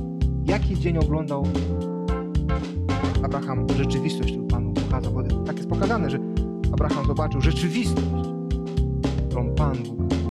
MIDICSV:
0, 0, Header, 1, 5, 480
1, 0, Start_track
1, 0, Tempo, 535236
1, 908, Time_signature, 4, 2, 24, 8
1, 9230, End_track
2, 0, Start_track
2, 0, Title_t, "Horn section"
2, 0, Program_c, 0, 61
2, 1871, Note_on_c, 0, 60, 68
2, 1871, Note_on_c, 0, 72, 73
2, 1872, Note_on_c, 0, 65, 63
2, 1872, Note_on_c, 0, 69, 68
2, 1980, Note_off_c, 0, 60, 0
2, 1980, Note_off_c, 0, 72, 0
2, 1981, Note_off_c, 0, 65, 0
2, 1981, Note_off_c, 0, 69, 0
2, 2235, Note_on_c, 0, 60, 74
2, 2235, Note_on_c, 0, 72, 80
2, 2236, Note_on_c, 0, 65, 81
2, 2240, Note_on_c, 0, 69, 82
2, 2307, Note_off_c, 0, 60, 0
2, 2307, Note_off_c, 0, 72, 0
2, 2308, Note_off_c, 0, 65, 0
2, 2310, Note_off_c, 0, 69, 0
2, 2592, Note_on_c, 0, 65, 81
2, 2593, Note_on_c, 0, 60, 84
2, 2593, Note_on_c, 0, 72, 91
2, 2594, Note_on_c, 0, 69, 81
2, 2795, Note_off_c, 0, 65, 0
2, 2796, Note_off_c, 0, 60, 0
2, 2796, Note_off_c, 0, 69, 0
2, 2796, Note_off_c, 0, 72, 0
2, 9230, End_track
3, 0, Start_track
3, 0, Title_t, "Tine electric piano"
3, 0, Program_c, 1, 4
3, 0, Control_c, 1, 64, 127
3, 0, Note_on_c, 1, 52, 77
3, 0, Note_on_c, 1, 58, 73
3, 0, Note_on_c, 1, 60, 75
3, 0, Note_on_c, 1, 67, 85
3, 349, Note_off_c, 1, 52, 0
3, 350, Note_off_c, 1, 58, 0
3, 353, Note_off_c, 1, 60, 0
3, 356, Note_off_c, 1, 67, 0
3, 903, Note_on_c, 1, 53, 69
3, 908, Note_on_c, 1, 60, 67
3, 910, Note_on_c, 1, 62, 65
3, 916, Note_on_c, 1, 69, 77
3, 920, Control_c, 1, 64, 0
3, 1061, Control_c, 1, 64, 127
3, 1194, Note_off_c, 1, 53, 0
3, 1197, Note_off_c, 1, 60, 0
3, 1197, Note_off_c, 1, 62, 0
3, 1200, Note_off_c, 1, 69, 0
3, 1278, Note_on_c, 1, 60, 67
3, 1279, Note_on_c, 1, 53, 78
3, 1282, Note_on_c, 1, 62, 64
3, 1287, Note_on_c, 1, 69, 78
3, 1464, Note_off_c, 1, 53, 0
3, 1464, Note_off_c, 1, 60, 0
3, 1466, Note_off_c, 1, 62, 0
3, 1469, Note_off_c, 1, 69, 0
3, 1518, Note_on_c, 1, 53, 72
3, 1522, Note_on_c, 1, 60, 69
3, 1526, Note_on_c, 1, 62, 70
3, 1527, Note_on_c, 1, 69, 85
3, 2274, Note_off_c, 1, 53, 0
3, 2275, Note_off_c, 1, 60, 0
3, 2278, Note_off_c, 1, 62, 0
3, 2278, Note_off_c, 1, 69, 0
3, 2825, Note_on_c, 1, 53, 70
3, 2825, Note_on_c, 1, 58, 67
3, 2831, Note_on_c, 1, 62, 71
3, 2833, Note_on_c, 1, 67, 87
3, 2843, Control_c, 1, 64, 0
3, 2982, Control_c, 1, 64, 127
3, 3115, Note_off_c, 1, 53, 0
3, 3115, Note_off_c, 1, 58, 0
3, 3118, Note_off_c, 1, 62, 0
3, 3119, Note_off_c, 1, 67, 0
3, 3190, Note_on_c, 1, 53, 73
3, 3197, Note_on_c, 1, 58, 66
3, 3197, Note_on_c, 1, 62, 61
3, 3200, Note_on_c, 1, 67, 76
3, 3380, Note_off_c, 1, 53, 0
3, 3384, Note_off_c, 1, 58, 0
3, 3384, Note_off_c, 1, 62, 0
3, 3385, Note_off_c, 1, 67, 0
3, 3424, Note_on_c, 1, 53, 70
3, 3429, Note_on_c, 1, 58, 77
3, 3435, Note_on_c, 1, 67, 79
3, 3437, Note_on_c, 1, 62, 74
3, 4186, Note_off_c, 1, 53, 0
3, 4189, Note_off_c, 1, 58, 0
3, 4192, Note_off_c, 1, 67, 0
3, 4193, Note_off_c, 1, 62, 0
3, 4266, Note_on_c, 1, 67, 52
3, 4271, Note_on_c, 1, 58, 44
3, 4391, Note_off_c, 1, 67, 0
3, 4394, Note_off_c, 1, 58, 0
3, 4397, Note_on_c, 1, 70, 59
3, 4406, Note_on_c, 1, 62, 52
3, 4503, Note_off_c, 1, 70, 0
3, 4508, Note_off_c, 1, 62, 0
3, 4516, Note_on_c, 1, 72, 65
3, 4521, Note_on_c, 1, 64, 45
3, 4636, Note_off_c, 1, 72, 0
3, 4639, Note_off_c, 1, 64, 0
3, 4645, Note_on_c, 1, 74, 52
3, 4652, Note_on_c, 1, 65, 49
3, 4753, Note_on_c, 1, 53, 76
3, 4757, Note_on_c, 1, 57, 74
3, 4762, Control_c, 1, 64, 0
3, 4762, Note_on_c, 1, 64, 62
3, 4770, Note_on_c, 1, 67, 80
3, 4871, Note_off_c, 1, 74, 0
3, 4874, Note_off_c, 1, 65, 0
3, 4928, Control_c, 1, 64, 127
3, 5039, Note_off_c, 1, 53, 0
3, 5041, Note_off_c, 1, 57, 0
3, 5044, Note_off_c, 1, 64, 0
3, 5047, Note_off_c, 1, 67, 0
3, 5121, Note_on_c, 1, 53, 73
3, 5122, Note_on_c, 1, 57, 74
3, 5130, Note_on_c, 1, 64, 66
3, 5130, Note_on_c, 1, 67, 75
3, 5305, Note_off_c, 1, 53, 0
3, 5306, Note_off_c, 1, 57, 0
3, 5310, Note_off_c, 1, 64, 0
3, 5310, Note_off_c, 1, 67, 0
3, 5366, Note_on_c, 1, 53, 78
3, 5370, Note_on_c, 1, 57, 75
3, 5373, Note_on_c, 1, 64, 75
3, 5373, Note_on_c, 1, 67, 89
3, 6117, Note_off_c, 1, 53, 0
3, 6119, Note_off_c, 1, 57, 0
3, 6120, Note_off_c, 1, 64, 0
3, 6120, Note_off_c, 1, 67, 0
3, 6195, Note_on_c, 1, 84, 67
3, 6416, Note_off_c, 1, 84, 0
3, 6436, Note_on_c, 1, 79, 59
3, 6656, Note_off_c, 1, 79, 0
3, 6670, Note_on_c, 1, 52, 77
3, 6675, Note_on_c, 1, 60, 63
3, 6676, Note_on_c, 1, 58, 74
3, 6680, Note_on_c, 1, 67, 91
3, 6681, Control_c, 1, 64, 0
3, 6816, Control_c, 1, 64, 127
3, 6957, Note_off_c, 1, 52, 0
3, 6959, Note_off_c, 1, 60, 0
3, 6960, Note_off_c, 1, 58, 0
3, 6962, Note_off_c, 1, 67, 0
3, 7040, Note_on_c, 1, 52, 81
3, 7044, Note_on_c, 1, 58, 64
3, 7046, Note_on_c, 1, 60, 73
3, 7048, Note_on_c, 1, 67, 85
3, 7224, Note_off_c, 1, 52, 0
3, 7226, Note_off_c, 1, 58, 0
3, 7227, Note_off_c, 1, 60, 0
3, 7228, Note_off_c, 1, 67, 0
3, 7283, Note_on_c, 1, 52, 75
3, 7287, Note_on_c, 1, 58, 79
3, 7288, Note_on_c, 1, 60, 67
3, 7293, Note_on_c, 1, 67, 87
3, 8034, Note_off_c, 1, 52, 0
3, 8036, Note_off_c, 1, 58, 0
3, 8037, Note_off_c, 1, 60, 0
3, 8039, Note_off_c, 1, 67, 0
3, 8108, Note_on_c, 1, 70, 49
3, 8114, Note_on_c, 1, 62, 43
3, 8231, Note_off_c, 1, 70, 0
3, 8234, Note_off_c, 1, 62, 0
3, 8237, Note_on_c, 1, 74, 60
3, 8342, Note_off_c, 1, 74, 0
3, 8353, Note_on_c, 1, 72, 57
3, 8357, Note_on_c, 1, 64, 45
3, 8473, Note_off_c, 1, 72, 0
3, 8475, Note_off_c, 1, 64, 0
3, 8482, Note_on_c, 1, 70, 59
3, 8487, Note_on_c, 1, 62, 43
3, 8592, Note_on_c, 1, 50, 76
3, 8592, Note_on_c, 1, 57, 69
3, 8599, Control_c, 1, 64, 0
3, 8599, Note_on_c, 1, 60, 66
3, 8602, Note_on_c, 1, 65, 88
3, 8707, Note_off_c, 1, 70, 0
3, 8710, Note_off_c, 1, 62, 0
3, 8746, Control_c, 1, 64, 127
3, 8877, Note_off_c, 1, 50, 0
3, 8877, Note_off_c, 1, 57, 0
3, 8880, Note_off_c, 1, 60, 0
3, 8882, Note_off_c, 1, 65, 0
3, 8954, Note_on_c, 1, 50, 82
3, 8954, Note_on_c, 1, 57, 73
3, 8961, Note_on_c, 1, 60, 65
3, 8963, Note_on_c, 1, 65, 76
3, 9140, Note_off_c, 1, 50, 0
3, 9140, Note_off_c, 1, 57, 0
3, 9144, Note_off_c, 1, 60, 0
3, 9145, Note_off_c, 1, 65, 0
3, 9193, Note_on_c, 1, 50, 76
3, 9195, Note_on_c, 1, 57, 73
3, 9200, Note_on_c, 1, 60, 68
3, 9202, Note_on_c, 1, 65, 86
3, 9230, Note_off_c, 1, 50, 0
3, 9230, Note_off_c, 1, 57, 0
3, 9230, Note_off_c, 1, 60, 0
3, 9230, Note_off_c, 1, 65, 0
3, 9230, End_track
4, 0, Start_track
4, 0, Title_t, "Fingered electric bass"
4, 0, Program_c, 2, 33
4, 192, Note_on_c, 2, 36, 72
4, 394, Note_off_c, 2, 36, 0
4, 426, Note_on_c, 2, 36, 92
4, 631, Note_off_c, 2, 36, 0
4, 660, Note_on_c, 2, 36, 93
4, 867, Note_off_c, 2, 36, 0
4, 909, Note_on_c, 2, 38, 101
4, 1019, Note_off_c, 2, 38, 0
4, 1270, Note_on_c, 2, 41, 78
4, 1367, Note_off_c, 2, 41, 0
4, 1383, Note_on_c, 2, 40, 77
4, 1589, Note_off_c, 2, 40, 0
4, 2110, Note_on_c, 2, 38, 77
4, 2314, Note_off_c, 2, 38, 0
4, 2472, Note_on_c, 2, 41, 71
4, 2569, Note_off_c, 2, 41, 0
4, 2586, Note_on_c, 2, 31, 83
4, 2698, Note_off_c, 2, 31, 0
4, 2711, Note_on_c, 2, 29, 66
4, 2809, Note_off_c, 2, 29, 0
4, 2829, Note_on_c, 2, 31, 83
4, 2939, Note_off_c, 2, 31, 0
4, 3192, Note_on_c, 2, 34, 84
4, 3289, Note_off_c, 2, 34, 0
4, 3302, Note_on_c, 2, 34, 77
4, 3509, Note_off_c, 2, 34, 0
4, 4031, Note_on_c, 2, 31, 70
4, 4234, Note_off_c, 2, 31, 0
4, 4273, Note_on_c, 2, 31, 77
4, 4476, Note_off_c, 2, 31, 0
4, 4510, Note_on_c, 2, 31, 88
4, 4750, Note_off_c, 2, 31, 0
4, 4750, Note_on_c, 2, 29, 89
4, 4860, Note_off_c, 2, 29, 0
4, 5110, Note_on_c, 2, 33, 74
4, 5222, Note_off_c, 2, 33, 0
4, 5222, Note_on_c, 2, 31, 83
4, 5429, Note_off_c, 2, 31, 0
4, 5951, Note_on_c, 2, 29, 79
4, 6153, Note_off_c, 2, 29, 0
4, 6318, Note_on_c, 2, 33, 73
4, 6412, Note_off_c, 2, 33, 0
4, 6427, Note_on_c, 2, 33, 87
4, 6538, Note_off_c, 2, 33, 0
4, 6558, Note_on_c, 2, 34, 78
4, 6651, Note_off_c, 2, 34, 0
4, 6668, Note_on_c, 2, 36, 94
4, 6778, Note_off_c, 2, 36, 0
4, 7036, Note_on_c, 2, 40, 85
4, 7130, Note_off_c, 2, 40, 0
4, 7149, Note_on_c, 2, 40, 71
4, 7352, Note_off_c, 2, 40, 0
4, 7869, Note_on_c, 2, 36, 79
4, 8072, Note_off_c, 2, 36, 0
4, 8105, Note_on_c, 2, 36, 86
4, 8310, Note_off_c, 2, 36, 0
4, 8345, Note_on_c, 2, 36, 87
4, 8549, Note_off_c, 2, 36, 0
4, 8586, Note_on_c, 2, 38, 93
4, 8696, Note_off_c, 2, 38, 0
4, 8953, Note_on_c, 2, 41, 76
4, 9048, Note_off_c, 2, 41, 0
4, 9065, Note_on_c, 2, 40, 86
4, 9230, Note_off_c, 2, 40, 0
4, 9230, End_track
5, 0, Start_track
5, 0, Title_t, "Drums"
5, 191, Note_on_c, 9, 36, 76
5, 196, Note_on_c, 9, 42, 58
5, 281, Note_off_c, 9, 36, 0
5, 286, Note_off_c, 9, 42, 0
5, 430, Note_on_c, 9, 42, 65
5, 440, Note_on_c, 9, 38, 95
5, 520, Note_off_c, 9, 42, 0
5, 529, Note_off_c, 9, 38, 0
5, 559, Note_on_c, 9, 36, 72
5, 649, Note_off_c, 9, 36, 0
5, 674, Note_on_c, 9, 42, 61
5, 763, Note_off_c, 9, 42, 0
5, 909, Note_on_c, 9, 36, 103
5, 909, Note_on_c, 9, 42, 78
5, 998, Note_off_c, 9, 36, 0
5, 999, Note_off_c, 9, 42, 0
5, 1150, Note_on_c, 9, 42, 61
5, 1240, Note_off_c, 9, 42, 0
5, 1289, Note_on_c, 9, 38, 33
5, 1379, Note_off_c, 9, 38, 0
5, 1387, Note_on_c, 9, 42, 77
5, 1395, Note_on_c, 9, 38, 108
5, 1476, Note_off_c, 9, 42, 0
5, 1485, Note_off_c, 9, 38, 0
5, 1626, Note_on_c, 9, 42, 55
5, 1716, Note_off_c, 9, 42, 0
5, 1868, Note_on_c, 9, 42, 67
5, 1870, Note_on_c, 9, 36, 69
5, 1957, Note_off_c, 9, 42, 0
5, 1960, Note_off_c, 9, 36, 0
5, 2106, Note_on_c, 9, 42, 71
5, 2110, Note_on_c, 9, 36, 77
5, 2196, Note_off_c, 9, 42, 0
5, 2200, Note_off_c, 9, 36, 0
5, 2236, Note_on_c, 9, 36, 75
5, 2326, Note_off_c, 9, 36, 0
5, 2353, Note_on_c, 9, 38, 51
5, 2442, Note_off_c, 9, 38, 0
5, 2590, Note_on_c, 9, 38, 80
5, 2680, Note_off_c, 9, 38, 0
5, 2721, Note_on_c, 9, 38, 87
5, 2810, Note_off_c, 9, 38, 0
5, 2826, Note_on_c, 9, 42, 82
5, 2827, Note_on_c, 9, 36, 96
5, 2915, Note_off_c, 9, 42, 0
5, 2917, Note_off_c, 9, 36, 0
5, 2964, Note_on_c, 9, 38, 30
5, 3054, Note_off_c, 9, 38, 0
5, 3070, Note_on_c, 9, 42, 59
5, 3159, Note_off_c, 9, 42, 0
5, 3306, Note_on_c, 9, 42, 83
5, 3314, Note_on_c, 9, 38, 115
5, 3395, Note_off_c, 9, 42, 0
5, 3404, Note_off_c, 9, 38, 0
5, 3552, Note_on_c, 9, 42, 58
5, 3641, Note_off_c, 9, 42, 0
5, 3790, Note_on_c, 9, 42, 72
5, 3792, Note_on_c, 9, 36, 72
5, 3880, Note_off_c, 9, 42, 0
5, 3881, Note_off_c, 9, 36, 0
5, 4033, Note_on_c, 9, 36, 74
5, 4033, Note_on_c, 9, 42, 68
5, 4122, Note_off_c, 9, 36, 0
5, 4123, Note_off_c, 9, 42, 0
5, 4266, Note_on_c, 9, 42, 65
5, 4275, Note_on_c, 9, 38, 98
5, 4355, Note_off_c, 9, 42, 0
5, 4365, Note_off_c, 9, 38, 0
5, 4400, Note_on_c, 9, 36, 68
5, 4490, Note_off_c, 9, 36, 0
5, 4517, Note_on_c, 9, 42, 63
5, 4606, Note_off_c, 9, 42, 0
5, 4751, Note_on_c, 9, 36, 93
5, 4752, Note_on_c, 9, 42, 79
5, 4841, Note_off_c, 9, 36, 0
5, 4842, Note_off_c, 9, 42, 0
5, 4888, Note_on_c, 9, 38, 28
5, 4978, Note_off_c, 9, 38, 0
5, 4995, Note_on_c, 9, 42, 59
5, 5085, Note_off_c, 9, 42, 0
5, 5133, Note_on_c, 9, 38, 28
5, 5222, Note_off_c, 9, 38, 0
5, 5227, Note_on_c, 9, 42, 87
5, 5235, Note_on_c, 9, 38, 104
5, 5316, Note_off_c, 9, 42, 0
5, 5325, Note_off_c, 9, 38, 0
5, 5472, Note_on_c, 9, 42, 56
5, 5561, Note_off_c, 9, 42, 0
5, 5712, Note_on_c, 9, 36, 76
5, 5712, Note_on_c, 9, 42, 66
5, 5801, Note_off_c, 9, 36, 0
5, 5801, Note_off_c, 9, 42, 0
5, 5953, Note_on_c, 9, 36, 83
5, 5954, Note_on_c, 9, 42, 67
5, 6042, Note_off_c, 9, 36, 0
5, 6044, Note_off_c, 9, 42, 0
5, 6079, Note_on_c, 9, 36, 80
5, 6168, Note_off_c, 9, 36, 0
5, 6185, Note_on_c, 9, 42, 66
5, 6194, Note_on_c, 9, 38, 102
5, 6274, Note_off_c, 9, 42, 0
5, 6284, Note_off_c, 9, 38, 0
5, 6318, Note_on_c, 9, 36, 71
5, 6407, Note_off_c, 9, 36, 0
5, 6426, Note_on_c, 9, 42, 62
5, 6515, Note_off_c, 9, 42, 0
5, 6664, Note_on_c, 9, 42, 83
5, 6668, Note_on_c, 9, 36, 101
5, 6754, Note_off_c, 9, 42, 0
5, 6758, Note_off_c, 9, 36, 0
5, 6911, Note_on_c, 9, 42, 59
5, 7001, Note_off_c, 9, 42, 0
5, 7047, Note_on_c, 9, 38, 30
5, 7136, Note_off_c, 9, 38, 0
5, 7141, Note_on_c, 9, 42, 78
5, 7149, Note_on_c, 9, 38, 106
5, 7230, Note_off_c, 9, 42, 0
5, 7239, Note_off_c, 9, 38, 0
5, 7387, Note_on_c, 9, 42, 58
5, 7477, Note_off_c, 9, 42, 0
5, 7628, Note_on_c, 9, 42, 69
5, 7629, Note_on_c, 9, 36, 73
5, 7718, Note_off_c, 9, 42, 0
5, 7719, Note_off_c, 9, 36, 0
5, 7765, Note_on_c, 9, 38, 33
5, 7854, Note_off_c, 9, 38, 0
5, 7864, Note_on_c, 9, 42, 69
5, 7869, Note_on_c, 9, 36, 71
5, 7954, Note_off_c, 9, 42, 0
5, 7959, Note_off_c, 9, 36, 0
5, 8102, Note_on_c, 9, 42, 71
5, 8111, Note_on_c, 9, 38, 110
5, 8191, Note_off_c, 9, 42, 0
5, 8201, Note_off_c, 9, 38, 0
5, 8235, Note_on_c, 9, 36, 75
5, 8325, Note_off_c, 9, 36, 0
5, 8349, Note_on_c, 9, 42, 59
5, 8438, Note_off_c, 9, 42, 0
5, 8586, Note_on_c, 9, 42, 85
5, 8587, Note_on_c, 9, 36, 95
5, 8676, Note_off_c, 9, 42, 0
5, 8677, Note_off_c, 9, 36, 0
5, 8728, Note_on_c, 9, 38, 29
5, 8818, Note_off_c, 9, 38, 0
5, 8831, Note_on_c, 9, 42, 64
5, 8921, Note_off_c, 9, 42, 0
5, 9062, Note_on_c, 9, 42, 88
5, 9071, Note_on_c, 9, 38, 104
5, 9152, Note_off_c, 9, 42, 0
5, 9160, Note_off_c, 9, 38, 0
5, 9230, End_track
0, 0, End_of_file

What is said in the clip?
Jaki dzień oglądał Abraham rzeczywistość, którą Pan mu pokazał? Bo tak jest pokazane, że Abraham zobaczył rzeczywistość, którą Pan Bóg